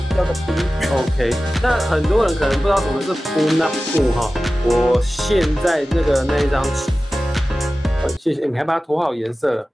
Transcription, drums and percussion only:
0.10 kick loud
0.10 ride medium
0.10 tambourine soft
0.24 snare medium
0.24 tambourine soft
0.24 high conga medium
0.35 open hi-hat loud
0.35 ride medium
0.35 tambourine medium
0.48 ride soft
0.48 tambourine soft
0.59 kick loud
0.59 snare loud
0.59 clap loud
0.59 open hi-hat medium
0.59 tambourine soft
0.73 tambourine soft
0.83 snare loud
0.83 open hi-hat medium
0.83 open hi-hat loud
0.83 tambourine medium
0.83 high conga medium
0.96 snare loud
0.96 open hi-hat medium
0.96 tambourine soft
1.07 kick loud
1.07 ride medium
1.07 tambourine medium
1.21 ride soft
1.21 tambourine soft
1.31 snare loud
1.31 open hi-hat loud
1.31 open hi-hat medium
1.31 tambourine medium
1.31 high conga medium
1.45 snare medium
1.45 open hi-hat medium
1.45 tambourine soft
1.55 kick loud
1.55 snare loud
1.55 clap loud
1.55 tambourine soft
1.69 snare medium
1.69 open hi-hat medium
1.69 tambourine soft
1.80 open hi-hat loud
1.80 ride medium
1.80 tambourine medium
1.93 tambourine soft
2.04 kick loud
2.04 ride medium
2.04 tambourine medium
2.18 snare soft
2.18 tambourine soft
2.18 high conga medium
2.28 open hi-hat loud
2.28 ride medium
2.28 tambourine medium
2.42 snare medium
2.42 tambourine soft
2.52 kick loud
2.52 snare loud
2.52 clap loud
2.52 ride medium
2.52 tambourine medium
2.66 tambourine soft
2.77 open hi-hat loud
2.77 ride medium
2.77 tambourine medium
2.77 high conga medium
2.91 tambourine soft
3.01 snare medium
3.01 ride medium
3.01 tambourine medium
3.14 snare medium
3.14 tambourine soft
3.25 open hi-hat loud
3.25 ride medium
3.25 tambourine medium
3.39 snare medium
3.39 ride soft
3.39 tambourine soft
3.49 snare loud
3.49 snare medium
3.49 clap loud
3.49 ride medium
3.49 tambourine soft
3.64 tambourine soft
3.73 snare loud
3.73 open hi-hat loud
3.73 ride medium
3.73 tambourine medium
3.87 snare medium
3.87 tambourine soft
3.97 kick loud
3.97 crash loud
3.97 ride medium
4.11 snare medium
4.22 open hi-hat loud
4.22 ride medium
4.35 ride soft
4.46 kick loud
4.46 snare loud
4.46 clap loud
4.46 open hi-hat medium
4.70 open hi-hat loud
4.70 ride medium
4.94 kick loud
4.94 ride medium
5.09 ride soft
5.19 open hi-hat loud
5.19 ride medium
5.42 kick loud
5.42 snare loud
5.42 clap loud
5.42 ride medium
5.57 snare soft
5.67 open hi-hat loud
5.67 ride medium
5.91 kick loud
5.91 ride loud
6.05 snare soft
6.15 open hi-hat loud
6.15 ride medium
6.29 snare medium
6.39 kick loud
6.39 snare loud
6.39 clap loud
6.39 ride medium
6.64 snare soft
6.64 open hi-hat loud
6.64 ride medium
6.88 kick loud
6.88 snare loud
6.88 open hi-hat medium
7.02 snare soft
7.11 snare loud
7.11 open hi-hat loud
7.11 open hi-hat medium
7.36 kick loud
7.36 snare loud
7.36 clap loud
7.36 ride medium
7.61 open hi-hat loud
7.61 ride medium
7.85 kick loud
7.85 ride medium
7.98 snare medium
8.09 open hi-hat loud
8.09 ride medium

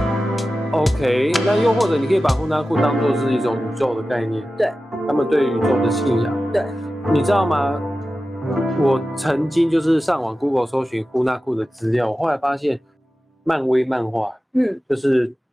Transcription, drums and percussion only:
0.38 closed hi-hat soft
0.86 kick medium
0.86 closed hi-hat medium
1.34 finger snap medium
1.34 closed hi-hat medium
1.81 closed hi-hat soft
2.29 kick medium
2.29 closed hi-hat soft

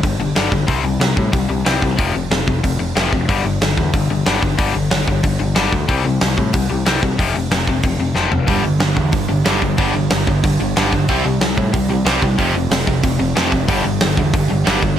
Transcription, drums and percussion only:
0.03 kick loud
0.03 open hi-hat medium
0.36 snare medium
0.36 open hi-hat medium
0.52 kick medium
0.68 kick loud
0.68 open hi-hat soft
1.01 snare loud
1.01 open hi-hat soft
1.17 kick medium
1.33 kick loud
1.33 open hi-hat medium
1.66 snare loud
1.66 open hi-hat medium
1.82 kick medium
1.99 kick loud
1.99 open hi-hat medium
2.31 snare loud
2.31 open hi-hat medium
2.48 kick medium
2.64 kick medium
2.64 open hi-hat medium
2.96 snare medium
2.96 open hi-hat soft
3.13 kick medium
3.29 kick medium
3.29 open hi-hat soft
3.61 snare loud
3.61 open hi-hat medium
3.77 kick medium
3.94 kick loud
3.94 open hi-hat medium
4.26 snare loud
4.26 open hi-hat medium
4.43 kick medium
4.58 kick loud
4.58 open hi-hat medium
4.91 snare loud
4.91 open hi-hat medium
5.08 kick medium
5.23 kick loud
5.23 open hi-hat medium
5.56 snare medium
5.56 open hi-hat soft
5.73 kick medium
5.89 kick loud
5.89 open hi-hat soft
6.21 snare loud
6.21 open hi-hat medium
6.38 kick medium
6.53 kick loud
6.53 open hi-hat medium
6.86 snare loud
6.86 open hi-hat medium
7.03 kick medium
7.19 kick loud
7.19 open hi-hat medium
7.51 snare loud
7.51 open hi-hat soft
7.67 kick medium
7.83 kick loud
7.83 open hi-hat soft
8.16 snare medium
8.32 floor tom medium
8.47 kick medium
8.47 open hi-hat soft
8.80 snare loud
8.80 open hi-hat soft
8.97 kick medium
9.12 kick loud
9.12 open hi-hat soft
9.45 snare loud
9.45 open hi-hat medium
9.62 kick medium
9.78 kick loud
9.78 open hi-hat medium
10.10 snare loud
10.10 open hi-hat medium
10.27 kick medium
10.44 kick loud
10.44 open hi-hat medium
10.77 snare loud
10.77 open hi-hat soft
10.93 kick medium
11.08 kick loud
11.08 open hi-hat soft
11.41 snare loud
11.41 open hi-hat soft
11.58 kick medium
11.74 kick loud
11.74 open hi-hat soft
12.06 snare loud
12.06 open hi-hat medium
12.22 kick medium
12.38 kick medium
12.38 open hi-hat soft
12.71 snare loud
12.71 open hi-hat medium
12.87 kick medium
13.03 kick loud
13.03 open hi-hat medium
13.36 snare loud
13.36 open hi-hat medium
13.52 kick medium
13.68 kick medium
13.68 open hi-hat medium
14.01 snare loud
14.01 open hi-hat medium
14.17 kick medium
14.34 kick loud
14.34 open hi-hat medium
14.67 snare loud
14.67 open hi-hat medium
14.83 kick medium

